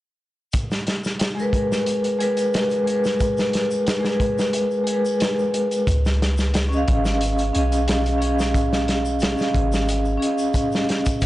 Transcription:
0.53 kick, closed hi-hat, shaker
0.71 snare, shaker
0.87 snare, closed hi-hat
1.04 snare, shaker
1.19 snare, closed hi-hat, shaker
1.35 vibraphone G#3 G#4, shaker
1.40 vibraphone A#4 B4
1.53 kick, closed hi-hat
1.72 snare, shaker
1.86 closed hi-hat, shaker
2.04 closed hi-hat, shaker
2.19 vibraphone G#3 G#4 A#4 B4, closed hi-hat
2.37 closed hi-hat, shaker
2.54 snare, closed hi-hat, shaker
2.70 closed hi-hat, shaker
2.84 vibraphone G#3 G#4, closed hi-hat
2.89 vibraphone A#4 B4
3.04 snare, shaker
3.20 kick, closed hi-hat, shaker
3.37 snare, shaker
3.53 snare, closed hi-hat
3.71 shaker
3.87 snare, closed hi-hat, shaker
4.01 vibraphone G#3 G#4
4.05 vibraphone A#4, snare, shaker
4.09 vibraphone B4
4.20 kick, closed hi-hat
4.39 snare, shaker
4.53 closed hi-hat, shaker
4.71 shaker
4.84 vibraphone G#3 G#4, closed hi-hat
4.90 vibraphone A#4 B4
5.05 shaker
5.20 snare, closed hi-hat, shaker
5.39 shaker
5.54 closed hi-hat
5.71 closed hi-hat, shaker
5.87 808-style bass C#2, kick, closed hi-hat, shaker
6.05 snare, shaker
6.22 snare, closed hi-hat
6.37 snare, shaker
6.54 snare, closed hi-hat, shaker
6.69 vibraphone C#4 G#4, shaker
6.74 vibraphone D#5 F5
6.88 808-style bass G#1, kick, closed hi-hat
7.05 snare, shaker
7.21 closed hi-hat, shaker
7.38 closed hi-hat, shaker
7.53 808-style bass B1, vibraphone C#4 G#4 D#5, closed hi-hat
7.58 vibraphone F5
7.72 closed hi-hat, shaker
7.88 snare, closed hi-hat, shaker
8.06 closed hi-hat, shaker
8.18 vibraphone C#4 G#4, closed hi-hat
8.24 vibraphone D#5 F5
8.39 snare, shaker
8.54 kick, closed hi-hat, shaker
8.73 snare, shaker
8.88 snare, closed hi-hat
9.05 shaker
9.20 snare, closed hi-hat, shaker
9.34 vibraphone C#4 G#4, shaker
9.40 vibraphone D#5 F5, snare
9.54 808-style bass G#1, kick, closed hi-hat
9.72 snare, shaker
9.88 closed hi-hat, shaker
10.05 shaker
10.17 vibraphone C#4 G#4
10.22 vibraphone D#5 F5, closed hi-hat
10.38 shaker
10.54 kick, closed hi-hat, shaker
10.72 snare, shaker
10.89 snare, closed hi-hat
11.05 kick, closed hi-hat, shaker
11.21 808-style bass G#1, kick, closed hi-hat, crash, shaker

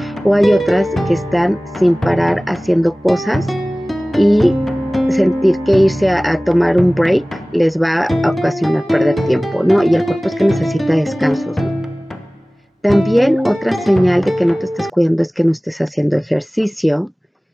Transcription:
Already playing: cello section D2, nylon-string guitar D4
0.17 darbuka tek, frame drum
0.43 nylon-string guitar B4
0.60 nylon-string guitar B4
0.68 nylon-string guitar A4
0.96 nylon-string guitar G4, darbuka dum, frame drum
1.48 darbuka ka
1.75 darbuka tek, frame drum
2.02 frame drum, darbuka dum
2.28 darbuka tek, frame drum
2.55 darbuka tek, frame drum
3.08 nylon-string guitar G4
3.34 cello section D2, frame drum, darbuka dum
3.48 nylon-string guitar F#4
3.88 nylon-string guitar D#4, darbuka ka
4.14 nylon-string guitar D4, darbuka tek, frame drum
4.40 nylon-string guitar C4, frame drum, darbuka dum
4.67 darbuka tek, frame drum
4.94 nylon-string guitar C4, darbuka tek, frame drum
5.73 nylon-string guitar D4, frame drum, darbuka dum
6.00 darbuka ka
6.13 darbuka ka
6.25 darbuka ka
6.51 darbuka tek
6.78 darbuka dum, frame drum
7.05 darbuka tek, frame drum
7.31 darbuka tek, frame drum
7.58 darbuka ka
7.85 darbuka ka
8.09 nylon-string guitar E4, frame drum, darbuka dum
8.37 nylon-string guitar F4
8.64 nylon-string guitar G4, darbuka ka
8.89 nylon-string guitar E4, darbuka tek, frame drum
9.17 nylon-string guitar A4, darbuka dum, frame drum
9.43 nylon-string guitar G4, darbuka tek
9.70 nylon-string guitar F4, darbuka tek, frame drum
9.78 nylon-string guitar F4
9.85 nylon-string guitar F4
9.93 nylon-string guitar F4
10.00 nylon-string guitar F4
10.08 nylon-string guitar F4
10.23 nylon-string guitar E4
10.32 nylon-string guitar E4
10.40 nylon-string guitar E4
10.49 nylon-string guitar E4, darbuka dum, frame drum
10.56 nylon-string guitar E4
10.63 nylon-string guitar E4
10.78 nylon-string guitar D4, darbuka ka
11.06 nylon-string guitar C4
11.11 nylon-string guitar D4
11.20 nylon-string guitar C4
11.31 nylon-string guitar D4, frame drum
11.57 nylon-string guitar E4, frame drum, darbuka dum
11.84 darbuka tek
12.10 darbuka tek, frame drum
12.64 darbuka ka
12.89 nylon-string guitar E4, darbuka dum, frame drum
13.17 nylon-string guitar C4, darbuka ka
13.43 nylon-string guitar A4, darbuka ka
13.69 nylon-string guitar G4, darbuka tek, frame drum
13.78 nylon-string guitar F4
13.86 nylon-string guitar G4
13.96 darbuka dum, frame drum
14.23 darbuka tek, frame drum
14.27 nylon-string guitar A4
14.48 darbuka tek, frame drum
14.79 nylon-string guitar G4

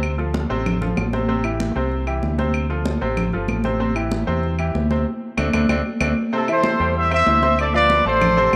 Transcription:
Already playing: fingered electric bass D2, grand piano C3 C4 C5
0.03 high conga, claves
0.18 grand piano F3 F4 A4, high conga
0.34 high conga
0.50 fingered electric bass A1, grand piano C3 C4 C5, high conga
0.66 high conga, low conga, claves
0.81 grand piano F3 F4 A4, high conga, low conga
0.97 fingered electric bass A1, high conga, claves
1.13 grand piano C3 C4 C5, high conga
1.28 grand piano C3 C4 C5, high conga
1.44 grand piano E3 E4 G4, high conga, claves
1.60 high conga
1.76 fingered electric bass C2, grand piano C3 C4 C5, high conga
1.92 high conga
2.07 grand piano E3 E4 G4, high conga, claves
2.23 fingered electric bass D2, high conga
2.38 grand piano C3 C4 C5, high conga
2.54 high conga, claves
2.70 grand piano F3 F4 A4, high conga
2.86 high conga
3.01 fingered electric bass A1, grand piano C3 C4 C5, high conga
3.17 high conga, low conga, claves
3.33 fingered electric bass G1, grand piano F3 F4 A4, high conga
3.48 fingered electric bass A1, high conga, claves
3.64 grand piano C3 C4 C5, high conga
3.80 grand piano C3 C4 C5, high conga
3.95 grand piano E3 E4 G4, high conga, claves
4.12 high conga
4.27 fingered electric bass E2, grand piano C3 C4 C5, high conga
4.43 high conga
4.59 grand piano E3 E4 G4, high conga, claves
4.75 fingered electric bass D2, high conga
4.91 grand piano C3 C4 C5, high conga
5.37 fingered electric bass D2, grand piano A3 C4 D4, high conga, claves
5.53 fingered electric bass D2, grand piano A3 C4 D4, high conga, claves
5.69 fingered electric bass D2, grand piano A3 C4 D4, high conga, claves
6.00 fingered electric bass D2, grand piano A3 C4 D4, high conga, claves
6.32 grand piano C3 C4 C5, trumpet section E4 A4, high conga
6.48 grand piano E3 E4 E5, trumpet section A4 C5, high conga, claves
6.63 high conga
6.80 fingered electric bass E2, grand piano G3 G4 G5, high conga
6.95 trumpet section C5 E5, high conga
7.11 grand piano C4 C5 C6, trumpet section C5 E5, high conga, claves
7.26 fingered electric bass D2, grand piano E3 E4 E5, high conga
7.43 grand piano C4 C5 C6, high conga
7.58 trumpet section A4 D5, high conga, claves
7.74 grand piano F3 F4 F5, trumpet section B4 D5, high conga
7.90 high conga
8.05 fingered electric bass A1, grand piano A3 A4 A5, trumpet section A4 C5, high conga
8.21 high conga, low conga, claves
8.37 grand piano C3 C4 C5, high conga
8.52 fingered electric bass A1

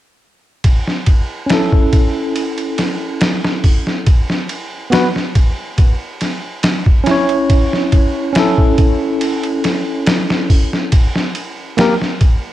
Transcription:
0.64 kick, ride
0.88 snare
1.06 kick, ride
1.46 tine electric piano C#4, snare, ride
1.50 tine electric piano E4 A4
1.72 kick
1.93 kick, ride
2.36 ride
2.58 ride
2.78 snare, ride
3.21 snare, ride
3.45 snare
3.64 kick, open hi-hat
3.87 snare
4.06 kick, ride
4.30 snare
4.49 ride
4.90 tine electric piano B3 F#4 B4, snare, ride
5.16 snare
5.35 kick, ride
5.78 kick, ride
6.21 snare, ride
6.63 snare, ride
6.86 kick
7.04 tine electric piano C#4 E4, snare, ride
7.11 tine electric piano C#5
7.29 ride
7.50 kick, ride
7.73 snare
7.92 kick, ride
8.33 tine electric piano C#4 E4, snare, ride
8.39 tine electric piano A4
8.58 kick
8.78 kick, ride
9.21 ride
9.43 ride
9.64 snare, ride
10.07 snare, ride
10.30 snare
10.50 kick, open hi-hat
10.73 snare
10.92 kick, ride
11.16 snare
11.35 ride
11.77 tine electric piano A#3 G4 A#4, snare, ride
12.02 snare
12.21 kick, ride

